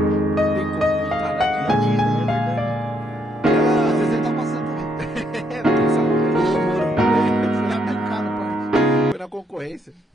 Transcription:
0.00 1.63 F2 medium
0.00 1.64 D#3 medium
0.00 1.64 G#3 medium
0.37 0.80 D#5 medium
0.81 0.87 D#5 medium
1.11 1.40 F5 medium
1.40 1.66 F#5 loud
1.68 3.40 A#2 medium
1.68 3.40 D3 medium
1.68 3.40 G#3 medium
1.68 1.97 G#5 loud
1.99 2.28 G#5 medium
2.28 2.57 F5 medium
2.57 2.97 D5 medium
3.44 4.92 D#3 medium
3.44 4.92 A#3 medium
3.44 4.93 C#4 medium
3.44 4.93 F4 medium
3.44 4.93 F#4 medium
3.44 4.94 G#4 loud
5.64 6.77 D#3 medium
5.64 6.77 A#3 medium
5.64 6.77 C#4 medium
5.64 6.09 F4 medium
5.64 6.09 F#4 medium
5.64 6.08 G#4 loud
6.10 6.32 F4 medium
6.10 6.32 G#4 medium
6.35 6.53 F#4 medium
6.35 6.53 A#4 medium
6.54 6.77 A#4 medium
6.54 6.76 C#5 medium
6.79 7.19 D#5 medium
6.97 8.45 G#2 medium
6.97 7.04 A#3 medium
6.97 8.46 D#4 medium
6.97 8.46 F#4 medium
6.97 8.47 A#4 loud
7.04 8.49 B3 medium
8.73 9.10 C#3 medium
8.73 9.11 B3 medium
8.73 9.11 D#4 medium
8.73 9.11 F4 medium
8.73 9.12 G#4 loud

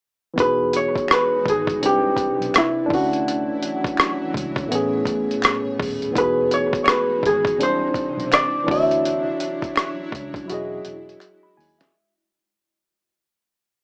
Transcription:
0.34 1.77 E3 medium
0.34 1.80 E3 medium
0.34 1.80 G#3 medium
0.34 1.78 B3 medium
0.34 1.81 F#4 medium
0.38 0.97 E1 medium
0.38 1.79 D#4 medium
0.38 1.81 D#4 medium
0.38 1.80 F#4 medium
0.38 0.76 B4 loud
0.38 kick loud
0.38 closed hi-hat medium
0.42 1.82 G#4 medium
0.73 1.12 C#5 medium
0.73 closed hi-hat medium
0.96 kick medium
0.96 closed hi-hat soft
1.08 finger snap medium
1.08 cross-stick loud
1.08 closed hi-hat medium
1.13 1.49 B4 loud
1.46 1.76 G#1 medium
1.46 1.81 G#4 medium
1.46 kick medium
1.46 closed hi-hat medium
1.67 kick loud
1.67 closed hi-hat soft
1.80 2.30 C2 medium
1.80 2.89 C3 medium
1.80 2.90 C4 medium
1.80 2.85 D4 medium
1.80 4.69 E4 medium
1.80 2.91 E4 medium
1.80 closed hi-hat medium
1.85 2.58 G4 loud
1.85 2.92 B4 medium
2.17 kick medium
2.17 closed hi-hat medium
2.40 2.52 B1 medium
2.40 closed hi-hat soft
2.54 2.93 E4 loud
2.54 finger snap medium
2.54 cross-stick loud
2.54 closed hi-hat medium
2.86 4.66 A3 medium
2.86 4.67 C#4 medium
2.86 4.65 D4 medium
2.90 3.50 D2 medium
2.90 4.70 E3 medium
2.90 4.69 F#3 medium
2.90 4.68 E4 medium
2.90 4.33 F#4 medium
2.90 6.13 C#5 medium
2.90 kick loud
2.90 open hi-hat soft
2.95 4.70 F#4 medium
3.13 closed hi-hat soft
3.28 closed hi-hat medium
3.63 closed hi-hat medium
3.84 kick medium
3.84 closed hi-hat soft
3.97 finger snap medium
3.97 cross-stick loud
3.97 closed hi-hat medium
4.34 4.65 C#2 medium
4.34 kick medium
4.34 closed hi-hat medium
4.56 kick loud
4.56 closed hi-hat soft
4.67 6.10 A2 medium
4.67 6.12 A3 medium
4.71 5.01 A1 medium
4.71 6.14 B2 medium
4.71 6.15 A3 medium
4.71 6.12 B3 medium
4.71 6.14 C#4 medium
4.71 6.14 G#4 medium
4.71 closed hi-hat medium
4.75 6.15 G#4 medium
5.05 5.36 A1 medium
5.05 kick medium
5.05 closed hi-hat medium
5.31 closed hi-hat soft
5.42 finger snap medium
5.42 cross-stick loud
5.42 closed hi-hat medium
5.80 6.09 D#1 loud
5.80 kick loud
5.80 open hi-hat medium
6.02 closed hi-hat soft
6.11 7.55 E3 medium
6.11 7.56 B3 medium
6.15 6.75 E1 loud
6.15 7.59 E3 medium
6.15 7.59 G#3 medium
6.15 7.57 D#4 medium
6.15 7.59 D#4 medium
6.15 7.59 F#4 medium
6.15 7.58 F#4 medium
6.15 6.53 B4 medium
6.15 kick loud
6.15 closed hi-hat medium
6.19 7.59 G#4 medium
6.51 6.83 C#5 medium
6.51 closed hi-hat medium
6.73 kick medium
6.73 closed hi-hat soft
6.84 6.89 C#5 medium
6.84 finger snap medium
6.84 cross-stick loud
6.89 7.26 B4 medium
6.89 closed hi-hat medium
7.23 7.53 G#1 loud
7.23 7.62 G#4 medium
7.23 kick medium
7.23 closed hi-hat medium
7.45 kick loud
7.45 closed hi-hat soft
7.57 8.07 C2 loud
7.57 8.67 C3 medium
7.57 8.68 C4 medium
7.57 8.65 D4 medium
7.57 8.67 E4 medium
7.57 closed hi-hat medium
7.62 8.69 C5 medium
7.62 8.34 C5 loud
7.94 kick medium
7.94 closed hi-hat medium
8.17 8.30 B1 medium
8.17 closed hi-hat soft
8.32 8.71 D5 loud
8.32 finger snap medium
8.32 cross-stick loud
8.32 closed hi-hat medium
8.64 10.43 E3 medium
8.64 10.45 D4 medium
8.68 9.28 D2 medium
8.68 10.47 F#3 medium
8.68 10.47 D4 medium
8.68 10.47 E4 medium
8.68 10.45 E4 medium
8.68 10.47 F#4 medium
8.68 10.47 C#5 medium
8.68 10.10 E5 loud
8.68 kick loud
8.68 open hi-hat medium
8.73 10.48 C#5 medium
8.91 closed hi-hat soft
9.05 closed hi-hat medium
9.40 closed hi-hat medium
9.62 kick medium
9.62 closed hi-hat soft
9.76 finger snap medium
9.76 cross-stick loud
9.76 closed hi-hat medium
10.12 10.43 C#2 medium
10.12 kick loud
10.12 closed hi-hat medium
10.34 kick loud
10.34 closed hi-hat soft
10.45 11.89 F#3 medium
10.45 11.90 E4 medium
10.45 11.92 E4 medium
10.49 10.79 E1 loud
10.49 11.93 G#3 medium
10.49 11.91 F#4 medium
10.49 11.93 F#4 medium
10.49 11.92 G#4 medium
10.49 11.93 D#5 medium
10.49 closed hi-hat medium
10.54 10.87 D#5 medium
10.85 11.15 E1 medium
10.85 closed hi-hat medium
11.09 closed hi-hat soft
11.20 finger snap medium
11.20 closed hi-hat medium
11.43 11.57 B5 medium
11.57 11.88 D#2 medium
11.57 11.78 G#5 medium
11.57 open hi-hat medium
11.79 12.13 E5 medium
11.79 snare loud
11.79 closed hi-hat soft

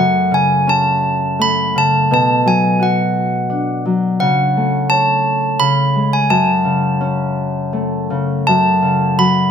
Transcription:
0.00 2.16 F#2 medium
0.00 1.39 A3 soft
0.00 0.67 C#4 soft
0.00 0.33 F#5 medium
0.31 1.74 C#3 soft
0.31 0.70 G#5 medium
0.67 3.56 C#4 soft
0.67 1.43 A5 medium
1.39 4.57 A3 medium
1.39 1.77 B5 medium
1.76 2.16 C#3 soft
1.76 2.12 A5 medium
2.11 4.26 B2 medium
2.11 2.48 A5 medium
2.46 3.84 F#3 soft
2.46 2.82 G#5 medium
2.80 5.23 F#4 medium
2.80 3.83 F#5 medium
3.50 4.26 D4 soft
3.85 4.26 F#3 soft
4.20 5.59 C#3 medium
4.20 4.92 F#5 medium
4.57 6.02 A3 soft
4.90 6.82 C#5 medium
4.90 5.62 A5 medium
5.60 6.35 C#3 medium
5.60 6.14 B5 medium
5.96 6.35 G#3 soft
6.13 6.29 G#5 medium
6.30 8.47 F#2 medium
6.30 8.06 A5 medium
6.65 8.09 C#3 soft
7.01 9.50 C#4 medium
7.73 9.50 A3 soft
8.10 8.51 C#3 soft
8.47 9.50 F#2 medium
8.47 9.20 A5 medium
8.82 9.50 C#3 soft
9.18 9.50 F#3 soft
9.18 9.50 B5 medium

